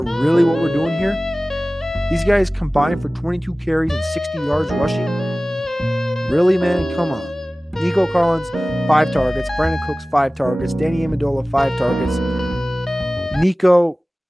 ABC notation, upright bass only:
X:1
M:4/4
L:1/8
Q:"Swing" 1/4=125
K:G#m
V:1 name="Upright bass" clef=bass
B,,,3 z F,,,4 | F,,,3 ^B,,, =B,,,4 | E,,2- (3E,, F,, ^E,, B,,3 z | A,,2 E,,2 D,,4 |
G,,,3 z B,,,2 =G,,,2 | D,,3 z B,,,2 A,,,2 | [K:B] B,,,2 C,,2 B,,,2 (3A,,, F,,, D,,, |]